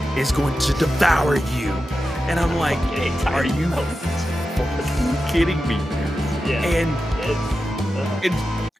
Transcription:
Already playing: fingered electric bass D2, overdriven electric guitar A2, lead electric guitar C5
0.03 overdriven electric guitar E3 A3 C4 E4, crash
0.17 overdriven electric guitar A3 C4 E4
0.28 fingered electric bass C2, overdriven electric guitar C3 E3 G3, lead electric guitar D5, kick, crash
0.33 overdriven electric guitar C4 E4
0.57 fingered electric bass C2, crash
0.70 overdriven electric guitar C4 E4, kick
0.74 overdriven electric guitar G3
0.83 fingered electric bass C2, overdriven electric guitar C3 E3 G3 C4 E4, lead electric guitar E5, crash
0.97 snare
1.09 fingered electric bass C2, overdriven electric guitar E3 G3 C4 E4, kick, crash
1.25 muted overdriven electric guitar stroke
1.36 fingered electric bass C2, snare, crash
1.62 fingered electric bass C2, overdriven electric guitar E3 G3 C4, crash
1.68 overdriven electric guitar E4
1.78 muted overdriven electric guitar stroke
1.88 fingered electric bass C2, overdriven electric guitar C3 E3 G3, crash
1.93 overdriven electric guitar C4 E4
2.15 fingered electric bass C2, overdriven electric guitar E3 G3 C4, crash
2.20 overdriven electric guitar E4
2.29 overdriven electric guitar G3 C4 E4
2.42 fingered electric bass F1, overdriven electric guitar F2 C3 F3 A3, kick, crash
2.46 overdriven electric guitar C4 F4
2.69 lead electric guitar D5, crash
2.82 overdriven electric guitar F3 A3 C4 F4, kick
2.96 fingered electric bass F1, overdriven electric guitar F2 C3 F3 A3 C4 F4, crash
3.10 snare
3.22 fingered electric bass F1, overdriven electric guitar F3 A3 C4, lead electric guitar E5, kick, crash
3.26 overdriven electric guitar F4
3.38 muted overdriven electric guitar stroke
3.49 fingered electric bass D2, lead electric guitar F5, snare, crash
3.77 overdriven electric guitar F3 A3 C4 F4, crash
3.91 muted overdriven electric guitar stroke
4.03 fingered electric bass E2, overdriven electric guitar F2 C3 F3 A3 C4 F4, lead electric guitar A5, crash
4.29 overdriven electric guitar F3 A3 C4 F4, lead electric guitar A5, crash
4.43 overdriven electric guitar F3 A3 C4 F4
4.57 fingered electric bass D2, overdriven electric guitar D3 A3 D4 F4, lead electric guitar G5, kick, crash
4.84 fingered electric bass D2, lead electric guitar F5, crash
4.97 overdriven electric guitar A3 D4 F4, kick
5.10 fingered electric bass D2, overdriven electric guitar D3 A3 D4, lead electric guitar E5, crash
5.14 overdriven electric guitar F4
5.23 snare
5.35 fingered electric bass D2, overdriven electric guitar D3 A3 D4, kick, crash
5.40 overdriven electric guitar F4, lead electric guitar D5
5.52 muted overdriven electric guitar stroke
5.64 fingered electric bass D2, snare
5.78 snare
5.91 fingered electric bass D2, overdriven electric guitar D3 A3 D4 F4, snare
6.05 muted overdriven electric guitar stroke, snare
6.17 fingered electric bass D2, overdriven electric guitar D3 A3 D4 F4, snare
6.32 snare
6.44 fingered electric bass D2, overdriven electric guitar D3 A3 D4 F4, lead electric guitar D5, snare
6.58 overdriven electric guitar A3 D4 F4, snare
6.70 fingered electric bass A1, overdriven electric guitar A2 E3 A3 C4 E4, lead electric guitar E5, kick, crash
6.99 crash
7.11 overdriven electric guitar A3 C4 E4, kick
7.24 fingered electric bass A1, overdriven electric guitar A2 E3 A3 C4 E4, lead electric guitar D5, crash
7.50 fingered electric bass A1, overdriven electric guitar E3 A3 C4, lead electric guitar C5, kick, crash
7.54 overdriven electric guitar E4
7.64 muted overdriven electric guitar stroke
7.78 fingered electric bass G2, lead electric guitar B4, snare, crash
8.04 overdriven electric guitar E3 A3 C4 E4, lead electric guitar C5, crash
8.18 muted overdriven electric guitar stroke
8.32 fingered electric bass A1, overdriven electric guitar A2 E3 A3 C4 E4, crash
8.58 overdriven electric guitar E3 A3 C4 E4, lead electric guitar C5, crash

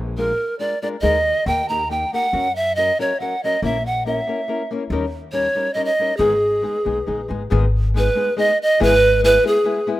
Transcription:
Already playing: upright bass A#1
0.17 nylon-string guitar G#3 D4 F4 A#4, pan flute A#4
0.59 nylon-string guitar G#3 D4 F4 A#4, pan flute D5
0.82 nylon-string guitar G#3 D4 F4 A#4, pan flute D5
1.01 upright bass D#2, nylon-string guitar D#3 G#3 D#4 G#4 A#4, pan flute D#5
1.46 upright bass D#2, nylon-string guitar A#3 D#4 G4 A#4, pan flute G5
1.69 nylon-string guitar A#3 D#4 G4 A#4, pan flute A#5
1.90 nylon-string guitar A#3 D#4 G4 A#4, pan flute G5
2.13 nylon-string guitar A#3 D#4 G4 A#4, pan flute F#5
2.32 upright bass F#2, nylon-string guitar F#3 C#4 F#4 A#4
2.56 pan flute E5
2.75 nylon-string guitar F#3 C#4 F#4 A#4, pan flute D#5
2.99 nylon-string guitar F#3 C#4 F#4 A#4, pan flute C#5
3.20 nylon-string guitar F#3 C#4 F#4 A#4, pan flute F#5
3.44 nylon-string guitar F#3 C#4 F#4 A#4, pan flute D#5
3.62 upright bass A#1, nylon-string guitar A#3 C#4 E4 A#4, pan flute E5
3.86 pan flute F#5
4.06 nylon-string guitar A#3 C#4 E4 A#4, pan flute E5
4.27 nylon-string guitar A#3 C#4 E4 A#4
4.48 nylon-string guitar A#3 C#4 E4 A#4
4.71 nylon-string guitar A#3 C#4 E4 A#4
4.90 upright bass D#2, nylon-string guitar D#3 G3 C#4 D#4 A#4
5.32 nylon-string guitar G3 C#4 D#4 A#4, pan flute C#5
5.55 nylon-string guitar G3 C#4 D#4 A#4
5.74 nylon-string guitar G3 C#4 D#4 A#4, pan flute D#5
5.85 pan flute D#5
5.99 nylon-string guitar G3 C#4 D#4 A#4
6.17 upright bass G#1, nylon-string guitar G#2 D#3 G#3 B3 D#4 G#4, pan flute G#4
6.62 nylon-string guitar G#3 B3 D#4 G#4
6.85 upright bass B1, nylon-string guitar G#3 B3 D#4 G#4
7.06 upright bass A#1, nylon-string guitar G#3 B3 D#4 G#4
7.28 upright bass G#1, nylon-string guitar G#3 B3 D#4 G#4
7.50 upright bass G#1, nylon-string guitar G#2 D#3 G#3 B3 D#4 G#4
7.94 nylon-string guitar G#3 B3 D#4 G#4, pan flute B4
8.15 nylon-string guitar G#3 B3 D#4 G#4
8.37 nylon-string guitar G#3 B3 D#4 G#4, pan flute D#5
8.62 pan flute D#5
8.80 upright bass G#1, nylon-string guitar G#2 E3 G#3 B3 E4 G#4, pan flute B4
9.23 nylon-string guitar G#3 B3 E4 G#4, pan flute B4
9.43 nylon-string guitar G#3 B3 E4 G#4, pan flute G#4
9.64 nylon-string guitar G#3 B3 E4 G#4
9.87 nylon-string guitar G#3 B3 E4 G#4

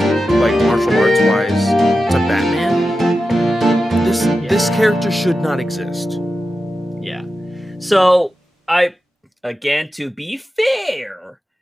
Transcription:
Already playing: cello G2, violin A#4
0.00 steel-string acoustic guitar D3 F3 A#3 D4 G4
0.09 clarinet D#4, violin C5
0.28 cello D2, steel-string acoustic guitar D3 F3 A#3 D4 G4, clarinet F4, violin D5
0.48 steel-string acoustic guitar A#3 D4 G4, clarinet G4, violin D#5
0.59 steel-string acoustic guitar D3 F3 A#3 D4 G4
0.67 clarinet F4, violin D5
0.88 cello C3, steel-string acoustic guitar C3 G3 A#3 D#4 G4, clarinet A#4, violin G5
1.18 steel-string acoustic guitar C3 G3 A#3 D#4 G4
1.48 cello G2, steel-string acoustic guitar C3 G3 A#3 D#4 G4
1.65 clarinet A#3, steel-string acoustic guitar D#4 G4, violin G4
1.69 steel-string acoustic guitar A#3
1.80 steel-string acoustic guitar C3 G3 A#3 D#4 G4
2.07 cello F2, steel-string acoustic guitar F3 A3 C4 F4, clarinet C4, violin A4
2.11 steel-string acoustic guitar A4
2.26 clarinet D4, violin A#4
2.40 steel-string acoustic guitar F3 A3 C4 F4 A4
2.56 clarinet A#3, violin F4
2.69 cello C3, steel-string acoustic guitar F3 A3 C4 F4 A4
2.88 steel-string acoustic guitar C4 F4 A4
2.99 steel-string acoustic guitar F3 A3 C4 F4 A4, clarinet C4, violin A4
3.17 clarinet A#3, violin F4
3.30 cello A#2, steel-string acoustic guitar D3 F3 A#3 D4 A4
3.61 steel-string acoustic guitar D3 F3 A#3 D4 A4
3.90 cello F2, steel-string acoustic guitar D3 F3 A#3 D4 A4
4.09 steel-string acoustic guitar A#3 D4 A4
4.22 steel-string acoustic guitar D3 F3 A#3 D4 A4
4.50 cello A#2, steel-string acoustic guitar A#2 D3 F3 A#3 D4 A4

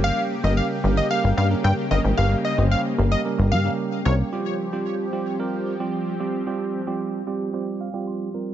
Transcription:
Already playing: analog synth bass G1, analog synth pad C#3 A#3 G4, tine electric piano G3 A#3 C#4 G4 A#4
0.04 digital synth lead F5
0.44 analog synth bass G1, tine electric piano G3 A#3 C#4 G4 A#4, digital synth lead D#5
0.57 digital synth lead F5
0.84 analog synth bass G1, tine electric piano G3 A#3 C#4 G4 A#4
0.97 digital synth lead D#5
1.10 tine electric piano G3 A#3 C#4 G4 A#4, digital synth lead F5
1.24 analog synth bass G1
1.37 analog synth bass G2, digital synth lead F5
1.50 tine electric piano G3 A#3 C#4 G4 A#4
1.64 analog synth bass G2, digital synth lead G5
1.91 analog synth bass G1, tine electric piano G3 A#3 C#4 G4 A#4, digital synth lead D#5
2.04 analog synth bass G#1
2.17 analog synth bass G1, tine electric piano G3 A#3 C#4 G4 A#4, digital synth lead F5
2.45 digital synth lead D#5
2.58 analog synth bass G1, tine electric piano G3 A#3 C#4 G4 C5
2.71 digital synth lead F5
2.98 analog synth bass G1, tine electric piano G3 A#3 C#4 G4 A#4
3.12 digital synth lead D#5
3.25 tine electric piano G3 A#3 C#4 G4 A#4
3.39 analog synth bass G1
3.52 analog synth bass G2, digital synth lead F5
3.65 tine electric piano G3 A#3 C#4 G4 A#4
4.05 analog synth bass C2, tine electric piano G3 A#3 C#4 G4 A#4, digital synth lead C#5
4.32 analog synth pad F3 C4 G4, tine electric piano G3 C4 F4 G4
4.72 tine electric piano G3 C4 F4 G4
5.12 tine electric piano G3 C4 F4 G4
5.39 tine electric piano G3 C4 F4 A#4
5.80 tine electric piano G3 C4 F4 G4
6.20 tine electric piano G3 C4 F4 G4
6.46 tine electric piano G3 C4 F4 G4
6.87 tine electric piano G3 C4 F4 G4
7.27 tine electric piano G3 C4 F4 G4
7.53 tine electric piano G3 C4 F4 G4
7.81 tine electric piano F5
7.94 tine electric piano G3 C4 F4 G4
8.07 tine electric piano C6
8.34 tine electric piano G3 C4 F4 A#4

